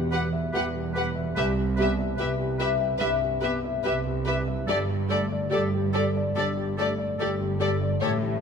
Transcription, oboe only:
0.11 0.27 B4 medium
0.52 0.68 B4 medium
0.94 1.10 B4 medium
1.35 1.51 B4 medium
1.76 1.92 B4 medium
2.17 2.33 B4 medium
2.58 2.74 B4 medium
3.00 3.16 B4 medium
3.42 3.58 B4 medium
3.83 4.00 B4 medium
4.26 4.42 B4 medium
4.67 4.83 A4 medium
5.10 5.26 A4 medium
5.52 5.68 A4 medium
5.93 6.09 A4 medium
6.36 6.52 A4 medium
6.77 6.93 A4 medium
7.19 7.35 A4 medium
7.61 7.77 A4 medium
8.02 8.18 A4 medium

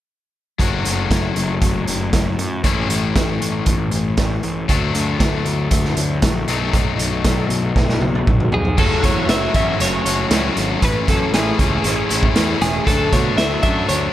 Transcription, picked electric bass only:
0.59 0.81 F#1 medium
0.85 1.07 F#1 medium
1.10 1.32 F#1 medium
1.36 1.58 F#1 medium
1.62 1.84 F#1 medium
1.87 2.09 F#1 medium
2.13 2.35 F#1 medium
2.37 2.59 F#2 medium
2.64 2.86 A1 medium
2.89 3.11 A1 medium
3.16 3.37 A1 medium
3.40 3.62 A1 medium
3.67 3.88 A1 medium
3.92 4.14 A1 medium
4.18 4.40 A1 medium
4.43 4.65 A1 medium
4.69 4.91 D2 medium
4.95 5.16 D2 medium
5.20 5.42 D2 medium
5.45 5.67 D2 medium
5.71 5.93 D2 medium
5.96 6.18 D2 medium
6.23 6.44 A#1 medium
6.48 6.69 B1 medium
6.74 6.95 B1 medium
6.98 7.20 B1 medium
7.25 7.46 B1 medium
7.49 7.71 B1 medium
7.76 7.97 B1 medium
8.00 8.22 B1 medium
8.27 8.49 B1 medium
8.52 8.74 B1 medium
8.78 8.96 F#1 medium
9.04 9.22 E2 medium
9.28 9.46 F#1 medium
9.55 9.72 A1 medium
9.80 9.98 F#1 medium
10.05 10.23 F#1 medium
10.31 10.49 C#2 medium
10.57 10.75 G#1 medium
10.82 11.00 A1 medium
11.08 11.26 F#2 medium
11.33 11.51 A1 medium
11.59 11.77 C#2 medium
11.84 12.02 A1 medium
12.11 12.28 A1 medium
12.36 12.54 E2 medium
12.62 12.79 E1 medium
12.87 13.05 D2 medium
13.13 13.30 B2 medium
13.38 13.56 D2 medium
13.63 13.81 F#2 medium
13.89 14.07 D2 medium

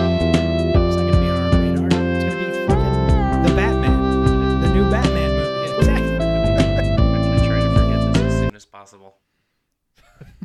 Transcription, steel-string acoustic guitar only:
0.00 0.34 F3 medium
0.00 1.50 F4 medium
0.35 1.90 G3 medium
0.74 2.28 C4 medium
1.13 2.67 F3 medium
1.52 2.79 F4 medium
1.91 3.45 G3 medium
2.29 3.84 C4 medium
2.67 4.23 C3 medium
3.06 4.63 E4 medium
3.45 5.03 G3 medium
3.84 5.41 C4 medium
4.24 5.90 C3 medium
4.64 6.20 E4 medium
5.03 6.58 G3 medium
5.41 6.98 C4 medium
5.81 7.36 A2 medium
6.20 7.75 E4 medium
6.59 8.14 G3 medium
6.98 8.50 C4 medium
7.37 8.50 A2 medium
7.76 8.50 E4 medium
8.15 8.50 G3 medium

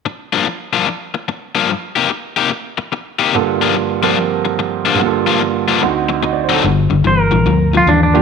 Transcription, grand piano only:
3.35 4.93 G2 medium
3.35 4.96 D3 soft
3.35 4.98 A#3 soft
3.35 5.00 F4 soft
3.35 5.00 A4 medium
4.01 4.98 F3 soft
4.01 4.99 C4 soft
4.01 4.99 G4 soft
4.01 5.00 A#4 medium
4.94 5.79 G2 medium
4.94 5.80 D3 soft
5.00 5.82 A#3 soft
5.00 5.83 F4 soft
5.06 5.85 A4 medium
5.81 6.64 D2 medium
5.81 6.64 D3 medium
5.81 6.64 C4 soft
5.81 6.64 D#4 soft
5.81 6.64 F#4 medium
6.23 6.41 D#5 soft
6.33 6.50 D5 soft
6.43 6.56 C5 soft
6.53 6.68 A4 soft
8.14 8.22 A#3 medium
8.14 8.22 D4 medium
8.14 8.22 F4 medium
8.14 8.22 G4 medium

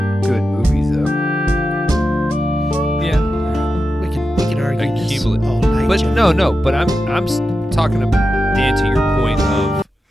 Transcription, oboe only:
0.00 0.21 G4 medium
1.06 1.91 G4 loud
1.90 2.33 C5 medium
2.32 2.71 D5 loud
2.74 3.13 D5 loud
8.13 8.93 G5 loud
8.96 9.37 D#5 loud
9.35 9.82 D5 medium

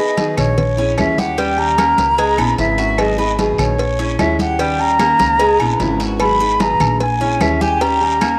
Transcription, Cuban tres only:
0.00 0.36 B4 medium
0.78 1.17 C#4 medium
1.18 1.38 G4 medium
1.38 1.77 G3 medium
1.78 2.17 A#3 medium
2.18 2.38 G#3 medium
2.38 2.77 B3 medium
2.78 3.17 F#4 medium
3.18 3.57 B4 medium
3.99 4.38 C#4 medium
4.40 4.59 G4 medium
4.59 4.98 G3 medium
5.00 5.39 A#3 medium
5.40 5.59 G#3 medium
5.60 5.99 B3 medium
6.00 6.39 F#4 medium
6.40 6.79 B4 medium
7.21 7.60 C#4 medium
7.61 7.81 G4 medium
7.81 8.20 G3 medium
8.21 8.38 A#3 medium

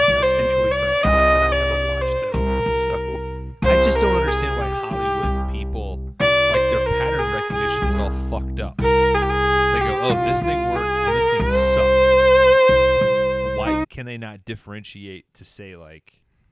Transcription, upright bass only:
0.08 0.90 C2 medium
1.04 2.14 C2 medium
2.34 2.61 C2 medium
2.66 3.48 C2 medium
3.62 4.72 C2 medium
4.91 5.19 C2 medium
5.23 6.06 C2 medium
6.20 7.30 C2 medium
7.50 7.78 C2 medium
7.82 8.65 C2 medium
8.79 9.89 C2 medium
10.09 10.37 C2 medium
10.41 11.24 C2 medium
11.39 12.49 C2 medium
12.69 12.96 C2 medium
13.01 13.84 C2 medium

